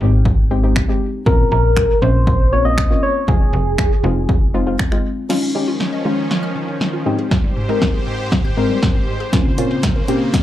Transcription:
0.00 fm bass G#1, synth pluck G#3 C4 D#4 G4
0.25 kick
0.50 synth pluck G#3 C4 D#4 G4
0.63 synth pluck G#3 C4 D#4 G4
0.76 finger snap, kick
0.88 synth pluck G#3 C4 D#4 G4
1.26 fm bass A#1, synth pluck A#3 C4 C#4 F4, soft synth lead A#4, kick
1.52 fm bass A#1, soft synth lead A#4
1.77 finger snap, kick
2.02 fm bass A#1, synth pluck A#3 C4 C#4 F4, soft synth lead C5
2.27 kick
2.52 synth pluck A#3 C4 C#4 F4, soft synth lead C#5
2.65 synth pluck A#3 C4 C#4 F4, soft synth lead D#5
2.78 finger snap, kick
2.90 synth pluck A#3 C4 C#4 F4
3.03 soft synth lead C#5
3.28 fm bass F1, synth pluck G#3 C4 D#4 F4, soft synth lead G#4, kick
3.53 fm bass F1
3.78 finger snap, kick
4.03 fm bass F1, synth pluck G#3 C4 D#4 F4
4.29 kick
4.54 synth pluck G#3 C4 D#4 F4
4.66 synth pluck G#3 C4 D#4 F4
4.79 finger snap, kick
4.91 synth pluck G#3 C4 D#4 F4, finger snap
5.29 supersaw synth D#3 F3 C#4, synth arpeggio sound D#3, synth pluck G#3 C#4 D#4 F4, snare, crash
5.42 synth arpeggio sound C#4
5.55 synth arpeggio sound D#3, synth pluck G#3 C#4 D#4 G4
5.68 synth arpeggio sound F4
5.80 synth arpeggio sound D#3, snare
5.93 synth arpeggio sound D#5
6.05 synth arpeggio sound D#3, synth pluck G#3 C#4 D#4 F4
6.30 synth arpeggio sound D#3, snare
6.43 synth arpeggio sound F6
6.56 synth arpeggio sound D#3
6.68 synth arpeggio sound C#4
6.81 synth arpeggio sound D#3, snare
6.93 synth arpeggio sound F4
7.06 synth arpeggio sound G#2, supersaw synth G#2 G4 C5, synth pluck G#3 C4 D#4 G4
7.19 synth arpeggio sound G#4
7.31 synth arpeggio sound G#2, kick, snare
7.44 synth arpeggio sound G3
7.56 synth arpeggio sound G#2
7.69 synth pluck G#3 C4 D#4 A#4, synth arpeggio sound C4
7.81 synth arpeggio sound G#2, kick, snare
7.94 synth arpeggio sound G#4
8.07 synth arpeggio sound G#2
8.32 synth arpeggio sound G#2, kick, snare
8.45 synth arpeggio sound G6
8.57 synth arpeggio sound G#2, synth pluck G#3 C4 D#4 A#4
8.70 synth arpeggio sound G3
8.83 synth arpeggio sound G#2, kick, snare
8.95 synth arpeggio sound C4
9.08 synth arpeggio sound G#2
9.20 synth arpeggio sound G#4
9.32 synth arpeggio sound A#2, supersaw synth C#3 A#3, synth pluck A#3 C4 C#4 F4, kick, snare, closed hi-hat
9.45 synth arpeggio sound C#3
9.58 synth arpeggio sound A#2, synth pluck A#3 C4 C#4 F4, closed hi-hat
9.71 synth arpeggio sound C4
9.83 synth arpeggio sound A#2, kick, snare, closed hi-hat
9.96 synth arpeggio sound A#4
10.08 synth arpeggio sound A#2, synth pluck A#3 C4 C#4 G4, closed hi-hat
10.34 synth arpeggio sound A#2, kick, snare, closed hi-hat

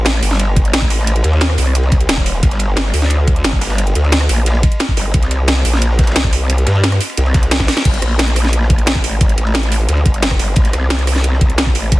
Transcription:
Already playing: wobble bass A1
0.05 snare, closed hi-hat, ride
0.14 snare
0.22 wobble bass G1, open hi-hat, ride
0.31 snare, ride
0.39 closed hi-hat, ride
0.56 kick, closed hi-hat, ride
0.65 closed hi-hat
0.73 wobble bass A1, snare, closed hi-hat, ride
0.82 kick
0.90 open hi-hat, ride
0.99 snare
1.07 closed hi-hat, ride
1.16 closed hi-hat
1.24 wobble bass D#2, closed hi-hat, ride
1.33 ride
1.41 snare, closed hi-hat, ride
1.50 cross-stick, snare
1.58 wobble bass C2, open hi-hat, ride
1.67 ride
1.75 closed hi-hat, ride
1.83 ride
1.92 kick, closed hi-hat, ride
2.01 closed hi-hat
2.09 wobble bass D#1, snare, closed hi-hat, ride
2.17 kick, snare
2.26 open hi-hat, ride
2.34 snare
2.43 wobble bass G1, kick, closed hi-hat, ride
2.51 snare, closed hi-hat
2.59 closed hi-hat, ride
2.76 snare, closed hi-hat, ride
2.86 snare
2.93 wobble bass D2, open hi-hat, ride
3.02 snare, ride
3.10 closed hi-hat, ride
3.27 kick, closed hi-hat, ride
3.36 closed hi-hat
3.44 wobble bass G1, snare, closed hi-hat, ride
3.53 kick
3.61 snare, open hi-hat, ride
3.70 snare, ride
3.78 closed hi-hat, ride
3.87 closed hi-hat
3.95 wobble bass D2, closed hi-hat, ride
4.04 ride
4.12 snare, closed hi-hat, ride
4.21 cross-stick, snare
4.29 wobble bass A#1, open hi-hat, ride
4.37 ride
4.46 closed hi-hat, ride
4.55 ride
4.63 kick, closed hi-hat, ride
4.72 closed hi-hat
4.80 snare, closed hi-hat, ride
4.89 kick, snare
4.97 wobble bass G1, snare, open hi-hat, ride
5.14 wobble bass C2, kick, closed hi-hat, ride
5.23 snare, closed hi-hat
5.31 closed hi-hat, ride
5.48 snare, closed hi-hat, ride
5.57 snare
5.65 wobble bass A#1, open hi-hat, ride
5.73 snare, ride
5.81 closed hi-hat, ride
5.91 snare
5.99 kick, snare, closed hi-hat, ride
6.03 snare, ride
6.07 snare, closed hi-hat, ride
6.12 snare, ride
6.15 wobble bass C2, snare, closed hi-hat, ride
6.24 kick
6.33 open hi-hat, ride
6.50 closed hi-hat, ride
6.58 closed hi-hat
6.67 wobble bass G2, snare, closed hi-hat, ride
6.75 ride
6.84 snare, closed hi-hat, ride
6.92 cross-stick, snare, closed hi-hat
7.01 open hi-hat, ride
7.10 ride
7.17 wobble bass C2, closed hi-hat, ride
7.26 ride
7.34 kick, snare, closed hi-hat, ride
7.43 snare, closed hi-hat
7.51 snare, closed hi-hat, ride
7.60 kick, snare, ride
7.67 snare, open hi-hat, ride
7.77 snare, ride
7.81 snare, ride
7.85 wobble bass G1, kick, closed hi-hat, crash, ride
7.94 snare, closed hi-hat
8.02 wobble bass A#1, cross-stick, closed hi-hat, ride
8.19 snare, closed hi-hat, ride
8.28 snare, closed hi-hat
8.35 cross-stick, open hi-hat, ride
8.44 snare, ride
8.53 closed hi-hat, ride
8.61 snare
8.70 kick, closed hi-hat, ride
8.78 closed hi-hat
8.86 snare, closed hi-hat, ride
8.95 wobble bass A1, kick, snare
9.04 open hi-hat, ride
9.12 ride
9.21 wobble bass G#1, kick, closed hi-hat, ride
9.29 closed hi-hat
9.38 wobble bass A1, closed hi-hat, ride
9.47 ride
9.54 snare, closed hi-hat, ride
9.63 snare, closed hi-hat
9.72 open hi-hat, ride
9.81 ride
9.89 wobble bass D2, closed hi-hat, ride
9.97 ride
10.06 wobble bass G1, kick, closed hi-hat, ride
10.14 closed hi-hat
10.22 snare, closed hi-hat, ride
10.31 kick, cross-stick, snare
10.39 wobble bass G1, snare, open hi-hat, ride
10.56 wobble bass A1, kick, closed hi-hat, ride
10.65 snare, closed hi-hat
10.73 wobble bass C2, cross-stick, closed hi-hat, ride
10.90 snare, closed hi-hat, ride
10.99 snare, closed hi-hat
11.07 cross-stick, open hi-hat, ride
11.16 snare, ride
11.24 closed hi-hat, ride
11.33 snare
11.41 kick, closed hi-hat, ride
11.50 closed hi-hat
11.58 snare, closed hi-hat, ride
11.67 wobble bass A#1, kick
11.75 open hi-hat, ride
11.92 kick, closed hi-hat, ride

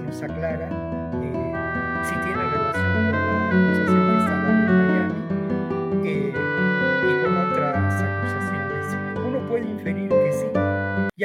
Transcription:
Already playing: nylon-string guitar B2 B3
0.08 nylon-string guitar D#4
0.29 nylon-string guitar E2
0.50 nylon-string guitar B3
0.71 nylon-string guitar E4
0.92 nylon-string guitar B3
1.12 nylon-string guitar B2
1.34 nylon-string guitar E4
1.53 nylon-string guitar B2, oboe G4
1.75 nylon-string guitar B3
1.95 nylon-string guitar E4
2.15 nylon-string guitar B3
2.34 nylon-string guitar B2, oboe A4
2.55 nylon-string guitar E4
2.74 nylon-string guitar F#2, oboe B4
2.94 nylon-string guitar A3
3.13 nylon-string guitar D#4, oboe C5
3.32 nylon-string guitar A3
3.51 nylon-string guitar F#3, oboe B4
3.68 nylon-string guitar D#4
3.87 nylon-string guitar F#3, oboe A4
4.08 nylon-string guitar A3
4.27 nylon-string guitar D#4, oboe G4
4.48 nylon-string guitar A3
4.67 nylon-string guitar F#3, oboe F#4
4.89 nylon-string guitar D#4
5.10 nylon-string guitar E3
5.30 nylon-string guitar G3
5.50 nylon-string guitar B3
5.70 nylon-string guitar G4
5.91 nylon-string guitar G3
6.14 nylon-string guitar B3
6.34 nylon-string guitar D3, oboe B4
6.57 nylon-string guitar F#3
6.81 nylon-string guitar C4
7.02 nylon-string guitar F#4
7.26 nylon-string guitar F#3, oboe A4
7.50 nylon-string guitar C4
7.73 nylon-string guitar G2, oboe G4
7.99 nylon-string guitar G3
8.22 nylon-string guitar B3
8.47 nylon-string guitar G3
8.70 nylon-string guitar D3
8.92 nylon-string guitar B3
9.16 nylon-string guitar D3 B4
9.39 nylon-string guitar G3
9.62 nylon-string guitar B3
9.86 nylon-string guitar G3
10.10 nylon-string guitar D3 C5
10.33 nylon-string guitar B3
10.54 nylon-string guitar G2 D5, oboe B4
10.97 nylon-string guitar G3

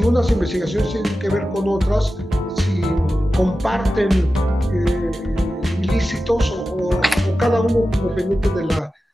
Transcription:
Already playing: tine electric piano F3 A3 C4 E4 B4
0.02 upright bass E2, closed hi-hat
0.28 upright bass D2, tine electric piano F#3 C4 D4 D#4 A4, kick, closed hi-hat, muted conga, low conga
0.40 upright bass D2, low conga
0.53 upright bass D2, closed hi-hat
0.66 high conga
0.78 upright bass C2, tine electric piano F#3 C4 D4 D#4 C5, kick, closed hi-hat, muted conga, low conga
1.05 upright bass F#2, snare, closed hi-hat
1.17 low conga
1.30 tine electric piano F#3 C4 D4 D#4 F#4 D#5, closed hi-hat, low conga
1.42 high conga
1.56 upright bass C2, tine electric piano G5, closed hi-hat
1.80 upright bass G1, tine electric piano G3 B3 E4 F4 A4, kick, closed hi-hat, muted conga, low conga
1.95 low conga
2.07 closed hi-hat
2.19 upright bass F1, high conga
2.31 upright bass G1, tine electric piano G3 B3 E4 F4 A4, kick, closed hi-hat, muted conga, low conga
2.45 muted upright bass stroke
2.58 upright bass G2, snare, closed hi-hat
2.70 low conga
2.82 upright bass D2, tine electric piano G3 B3 E4 F4 A4, closed hi-hat, muted conga, low conga
2.95 upright bass E2, high conga
3.09 upright bass G1, closed hi-hat
3.33 upright bass A1, tine electric piano A3 C4 D4 G4 B4, kick, closed hi-hat, muted conga, low conga
3.48 upright bass A1
3.59 upright bass A1, closed hi-hat, low conga
3.72 high conga
3.84 upright bass G1, tine electric piano A3 C4 D4 G4 C5, kick, closed hi-hat, muted conga
3.98 low conga
4.11 upright bass C2, snare, closed hi-hat, low conga
4.35 tine electric piano A3 C4 D4 G4 B4 D5, closed hi-hat, muted conga, low conga
4.48 tine electric piano F5, high conga, low conga
4.60 upright bass G1, tine electric piano G5, closed hi-hat
4.75 low conga
4.85 upright bass F1, tine electric piano A3 C4 E4 F4 C5, kick, closed hi-hat, muted conga, low conga
5.00 low conga
5.13 closed hi-hat
5.25 upright bass E1
5.36 upright bass F1, tine electric piano A3 C4 E4 F4 A4, kick, closed hi-hat, muted conga
5.50 muted upright bass stroke
5.63 upright bass F2, snare, closed hi-hat
5.88 upright bass C2, tine electric piano A3 C4 E4 F4 C5, closed hi-hat, muted conga, low conga
6.02 upright bass D2, high conga
6.14 upright bass F1, closed hi-hat
6.39 upright bass D2, tine electric piano A3 D4 D#4 F#4 C5, kick, closed hi-hat, muted conga, low conga
6.53 upright bass D2, low conga
6.66 upright bass D2, closed hi-hat
6.79 high conga
6.90 upright bass C2, tine electric piano A3 D4 D#4 F#4 D5, kick, closed hi-hat, muted conga, low conga
7.17 upright bass F#2, snare, closed hi-hat
7.30 low conga
7.41 tine electric piano A3 D4 D#4 F#4 D#5, closed hi-hat, muted conga, low conga
7.54 high conga
7.68 upright bass A1, closed hi-hat
7.92 upright bass G1, tine electric piano A3 E4 F4 G4 B4, kick, closed hi-hat, muted conga, low conga
8.06 low conga
8.19 closed hi-hat
8.31 upright bass F1, high conga
8.43 upright bass G1, tine electric piano A3 E4 F4 G4 B4, kick, closed hi-hat, muted conga, low conga
8.59 muted upright bass stroke
8.70 upright bass G2, snare, closed hi-hat

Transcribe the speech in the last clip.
unas investigaciones tienen que ver con otras, si comparten eh, ilícitos o, o, cada uno independiente de la